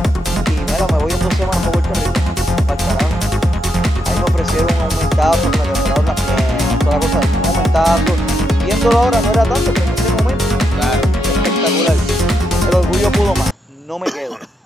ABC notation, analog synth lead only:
X:1
M:4/4
L:1/16
Q:1/4=142
K:Fphr
V:1 name="Analog synth lead"
z16 | z16 | z16 | A D c D B D D A D F6 z |
G G, B G, A G, G, G G, E6 z | A D c D B D D A D F6 z | G G, B G, A G, G, F G, D6 z | F F, A F, F F, F, F F, C6 z |]